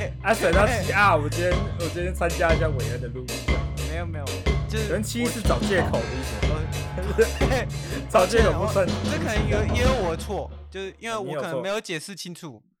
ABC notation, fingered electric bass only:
X:1
M:4/4
L:1/8
Q:"Swing" 1/4=122
K:C#phr
V:1 name="Fingered electric bass" clef=bass
B,,,2 F,,,2 A,,,2 F,,,2 | C,,2 G,,,2 B,,,2 C,, C,, | F,,,2 C,,2 A,,,2 B,,, F,,, | B,,,2 F,,,2 C,,2 B,,,2 |
B,,,2 F,,,2 F,,,2 G,,, F,,, | B,,, z6 z |]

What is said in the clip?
啊，甩到七啊！我今天我今天参加一下韦恩的录音，这样没有没有，就是七是找借口的意思吗？呃，找借口不算，这可能有也有我的错，就是因为我可能没有解释清楚，